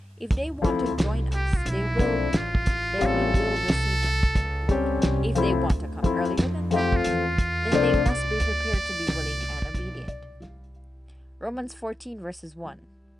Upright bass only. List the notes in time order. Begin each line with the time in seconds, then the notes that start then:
0.31 D2
0.98 C2
1.65 B1
2.33 A1
3.01 A1
3.68 C2
4.36 C#2
5.04 C2
5.70 D2
6.38 F2
7.05 E2
7.73 C2
8.40 D2
9.07 C2
9.75 B1
10.42 A1